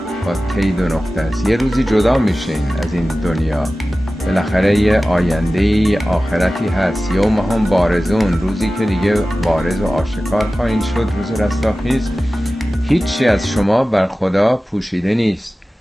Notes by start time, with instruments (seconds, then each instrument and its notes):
0.05 kalimba A#3, clean electric guitar D4 G4 A4, shaker
0.22 kalimba D4, darbuka ka, darbuka dum, shaker
0.35 sub bass A#1, kalimba A3, open hi-hat, darbuka ka, shaker
0.50 kalimba A#3, darbuka tek, low woodblock, shaker
0.62 kalimba D4, finger snap, shaker
0.77 sub bass F1, kalimba A3, darbuka tek, shaker
0.90 kalimba A#3, open hi-hat, shaker
1.05 kalimba F4, darbuka ka, shaker
1.17 sub bass A#1, kalimba A3, shaker
1.32 kalimba A#3, low woodblock, shaker
1.45 kalimba A3, open hi-hat, darbuka tek, shaker
1.60 sub bass F1, kalimba A3, finger snap, shaker
1.72 kalimba A3, cross-stick, shaker
1.86 clean electric guitar D4 G4 A4, kalimba D4, cross-stick, shaker
2.00 sub bass A#1, kalimba A#4, open hi-hat, shaker
2.15 kalimba D4, cross-stick, darbuka ka, low woodblock, shaker
2.25 clean electric guitar D#3 A#3, kalimba A#3, kick, crash, shaker
2.29 clean electric guitar G4
2.42 kalimba C4, darbuka ka
2.55 sub bass C2, kalimba D4, open hi-hat, darbuka ka, shaker
2.70 kalimba A#3, low woodblock, shaker
2.83 kalimba C4, finger snap, kick, shaker
2.97 sub bass G1, kalimba D4, darbuka tek
3.10 kalimba A#3, open hi-hat, darbuka tek, shaker
3.25 kalimba C4, darbuka ka, shaker
3.38 sub bass C2, kalimba D4, kick, darbuka ka, shaker
3.53 kalimba A#3, darbuka tek, shaker
3.65 kalimba C4, open hi-hat, shaker
3.80 sub bass C2, kalimba D4, finger snap, shaker
3.93 kalimba A#3, kick, shaker
4.07 kalimba C4, darbuka tek, shaker
4.19 sub bass C2, clean electric guitar A#3 D#4 G4, kalimba D4, open hi-hat, shaker
4.36 kalimba A#3, shaker
4.46 clean electric guitar D#3 A#3, kalimba C4, kick, shaker
4.50 clean electric guitar G4
4.63 kalimba D4, darbuka ka, darbuka dum, shaker
4.75 sub bass C2, kalimba A#3, open hi-hat, darbuka ka, shaker
4.90 kalimba C4, low woodblock, shaker
5.03 kalimba D4, finger snap, kick, shaker
5.18 sub bass G1, kalimba A#3, darbuka tek, shaker
5.30 kalimba C4, open hi-hat, darbuka tek, shaker
5.46 kalimba D4, shaker
5.58 sub bass C2, kalimba A#3, kick, shaker
5.73 kalimba C4, shaker
5.85 kalimba D4, open hi-hat, low woodblock, shaker
6.00 sub bass C2, kalimba A#3, finger snap, shaker
6.12 clean electric guitar A#3 D#4 G4, kalimba C4, kick, shaker
6.28 kalimba D4, shaker
6.39 sub bass C2, clean electric guitar A#3 D#4 G4, kalimba A#3, open hi-hat, shaker
6.55 kalimba C4, darbuka ka, darbuka tek, low woodblock, shaker
6.66 kalimba A3, clean electric guitar C4 F4 A4, kick, shaker
6.83 kalimba A#3, darbuka ka
6.95 sub bass G1, kalimba D4, open hi-hat, darbuka ka, shaker
7.10 kalimba A3, low woodblock, shaker
7.23 kalimba A#3, finger snap, kick, shaker
7.38 sub bass D1, kalimba D4, darbuka tek
7.50 kalimba A3, open hi-hat, darbuka tek, shaker
7.65 kalimba A#3, darbuka ka, shaker
7.78 sub bass G1, kalimba D4, kick, darbuka ka, shaker
7.92 kalimba A3, darbuka tek, shaker
8.05 kalimba A#3, open hi-hat, shaker
8.20 sub bass G1, kalimba D4, finger snap, shaker
8.33 kalimba A3, kick, shaker
8.48 kalimba A#3, darbuka tek, shaker
8.59 sub bass G1, clean electric guitar C4 F4 A4, kalimba D4, open hi-hat, shaker
8.76 kalimba A3, shaker
8.86 kalimba A#3, clean electric guitar C4 F4, kick, shaker
8.90 clean electric guitar A4
9.02 kalimba D4, darbuka ka, darbuka dum, shaker
9.15 sub bass G1, kalimba A3, open hi-hat, darbuka ka, shaker
9.30 kalimba A#3, low woodblock, shaker
9.43 kalimba D4, finger snap, kick, shaker
9.58 sub bass D1, kalimba A3, darbuka tek, shaker
9.71 kalimba A#3, open hi-hat, darbuka tek, shaker
9.86 kalimba D4, shaker
9.98 sub bass G1, kalimba A3, kick, shaker
10.13 kalimba A#3, shaker
10.26 kalimba D4, open hi-hat, low woodblock, shaker
10.41 sub bass G1, kalimba A3, finger snap, shaker
10.53 kalimba A#3, kick, shaker
10.67 clean electric guitar C4 F4 A4, kalimba D4, shaker
10.81 sub bass C2, kalimba A3, open hi-hat, shaker
10.96 kalimba A#3, darbuka ka, darbuka tek, low woodblock, shaker
11.06 clean electric guitar D#3 A#3, kalimba A#3, kick, shaker
11.10 clean electric guitar G4
11.23 kalimba C4, darbuka ka
11.35 sub bass C2, kalimba D4, open hi-hat, darbuka ka, shaker
11.51 kalimba A#3, low woodblock, shaker
11.63 kalimba C4, finger snap, kick, shaker
11.78 sub bass G1, kalimba D4, darbuka tek
11.90 kalimba A#3, open hi-hat, darbuka tek, shaker
12.06 kalimba C4, darbuka ka, shaker
12.18 sub bass C2, kalimba D4, kick, darbuka ka, shaker
12.33 kalimba A#3, darbuka tek, shaker
12.46 kalimba C4, open hi-hat, shaker
12.61 sub bass C2, kalimba D4, finger snap, shaker
12.73 kalimba A#3, kick, shaker
12.89 kalimba C4, darbuka tek, shaker
13.00 sub bass C2, clean electric guitar A#3 D#4 G4, kalimba D4, open hi-hat, shaker
13.16 kalimba A#3, shaker
13.26 clean electric guitar D#3 A#3 G4, kalimba C4, kick, shaker
13.43 kalimba D4, darbuka ka, darbuka dum, shaker
13.56 sub bass C2, kalimba A#3, open hi-hat, darbuka ka, shaker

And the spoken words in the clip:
با تی دو نقطه است. یه روزی جدا میشین از این دنیا. بالاخره یه آینده آخرتی هست. یوم هم بارزون. روزی که دیگه بارز و آشکار خواهید شد روز رستاخیز. هیچی از شما بر خدا پوشیده نیست.